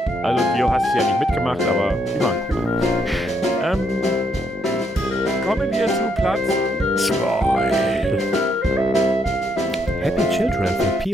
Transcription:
<<
  \new Staff \with { instrumentName = "Clarinet" } { \time 2/4 \tempo 4 = 98 f''16 g''16 aes''16 g''8 aes''16 g''8 | f''16 r16 c''8 des''8 c''8 | aes'16 bes'16 c''8. des''8 e''16 | c''4. c''8 |
aes'16 bes'16 c''8 des''16 e''16 f''8 | e''16 c''16 c''8 bes'8 e''8 | g''16 f''16 e''8 des''16 c''16 bes'8 | c''16 e''16 e''8 f''8 e''8 |
c''16 des''16 e''8 f''8 e''8 | }
  \new Staff \with { instrumentName = "Upright piano" } { \time 2/4 r8 <aes c' f'>16 r8. <aes c' f'>16 r16 | r8 <aes c' f'>16 r8. <aes c' f'>16 r16 | r8 <bes des' f'>16 r8. <bes des' f'>16 r16 | r8 <g c' e'>16 r8. <g c' e'>16 r16 |
r8 <g c' e'>16 r8. <g c' g'>16 r16 | r8 <g c' g'>16 r8. <g c' e'>16 r16 | r8 <g c' g'>16 r8. <g c' e'>16 r16 | r8 <g c' e'>16 r8. <g c' e'>16 r16 |
r8 <aes c' f'>16 r8. <aes c' f'>16 r16 | }
  \new Staff \with { instrumentName = "Tuba" } { \clef bass \time 2/4 f,4 c,4 | f,4 b,,4 | bes,,4 f,4 | c,4 e,,16 g,,16 bes,,16 c,16 |
c,4 g,4 | c,4 g,4 | c,4 g,4 | c,4 c,8 e,8 |
f,4 c,4 | }
  \new DrumStaff \with { instrumentName = "Drums" } \drummode { \time 2/4 bd8 sn8 bd16 sn16 sn8 | bd8 sn8 bd16 sn16 sn8 | <bd sn>8 sn8 bd16 sn16 sn8 | <bd sn>16 sn16 sn8 <bd sn>8 sn16 sn16 |
<cymc bd sn>16 sn16 sn16 sn16 bd16 sn16 sn8 | bd16 sn16 sn16 sn16 bd16 sn16 sn16 sn16 | bd8 sn16 sn16 bd16 sn16 sn8 | <bd sn>8 sn8 <bd sn>16 sn16 sn16 sn16 |
bd16 sn16 sn8 bd16 sn16 sn8 | }
>>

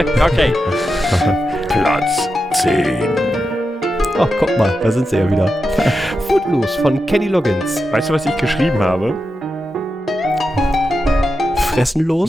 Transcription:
<<
  \new Staff \with { instrumentName = "Resonator guitar played with a steel bar" } { \time 4/4 \key g \minor \tempo 4 = 183 \tuplet 3/2 { bes'8 c''8 bes'8 } a'8 cis''8 d''8 ees''8 f''8 fis''8~ | fis''8 r8 aes''8 f''8 fis''8 ais''8 aes''8 fis''8 | f''8 d''8 a'8 c''8 bes'4. a'8 | aes'8 bes'8 c''8 cis''8 b'8 r4. |
\key ees \major r8 d''8 ees''8 f''4. g''4 | d''4 r4. c''8 d''8 ees''8~ | ees''4 f''4 c''4 r4 | r2 r8 ees''8 fis''8 bes''8 |
aes''8 g''8 f''8 ees''8 f''8 g''8 aes''8 a''8 | }
  \new Staff \with { instrumentName = "Grand piano" } { \time 4/4 \key g \minor <d d' d''>4 <f f' g'>4 <f f' g'>8 <f f' g'>4 <d d' d''>8~ | <d d' d''>8 <fis fis' ais'>4 <d d' d''>4 <fis fis' ais'>4 <f f' f''>8 | <f f' f''>4 <bes bes' d''>4 <bes bes' d''>8 <bes bes' d''>4 <f f' f''>8~ | <f f' f''>8 <aes aes' c''>4 <f f' f''>4 <b b' d''>4 <ees ees' ees''>8 |
\key ees \major <ees ees' ees''>4 <g g' bes'>8 <ees ees' ees''>4 <g g' bes'>4 <f f' aes'>8~ | <f f' aes'>8 <d d' d''>4 <f f' aes'>4 <f f' aes'>8 <d d' d''>4 | <ees ees' ees''>4 <g g' bes'>8 <ees ees' ees''>4 <g g' bes'>4 <fis fis' aes'>8~ | <fis fis' aes'>8 <ees ees' ees''>4 <fis fis' aes'>4 <fis fis' aes'>8 <ees ees' ees''>4 |
<des des' des''>4 <f f' aes'>8 <des des' des''>4 <f f' aes'>4 <ees ees' g'>8 | }
>>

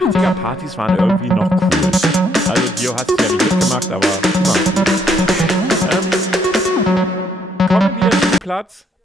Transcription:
<<
  \new Staff \with { instrumentName = "Acid bass" } { \clef bass \time 4/4 \key fis \phrygian \tempo 4 = 143 fis16 fis16 fis16 r4 r16 fis16 fis16 g16 r16 fis16 fis16 fis16 fis16 | r16 fis16 fis16 e16 fis16 cis'16 a16 fis16 fis16 r4 fis'16 a16 fis'16 | fis16 fis16 fis16 r4 r16 fis16 fis16 fis16 r16 fis16 g16 g16 r16 | r16 fis16 fis16 e16 fis16 cis'16 a16 fis16 fis16 r4 fis'16 a16 fis'16 |
fis16 fis16 fis16 r4 r16 fis16 fis16 g16 r16 fis16 fis16 fis16 fis16 | }
  \new DrumStaff \with { instrumentName = "Drums" } \drummode { \time 4/4 r4 r4 r4 r4 | <hh sn>16 hh16 hho16 <hh sn>16 hh8 <hho sn>16 hh16 <hh sn>16 hh16 hho16 hh16 hh16 hh16 <hho sn>16 hh16 | <hh sn>16 hh16 hho16 hh16 hh8 <hho sn>16 hh16 <hh sn>16 hh16 hho16 sn16 hh16 hh16 <hho sn>16 hh16 | <hh sn>16 hh16 <hho sn>16 hh16 <hh sn>8 <hho sn>16 hh16 <hh sn>16 hh16 <hho sn>16 hh16 <hh sn>16 hh16 <hho sn>16 hh16 |
r4 r4 r4 r16 sn16 sn16 sn16 | }
>>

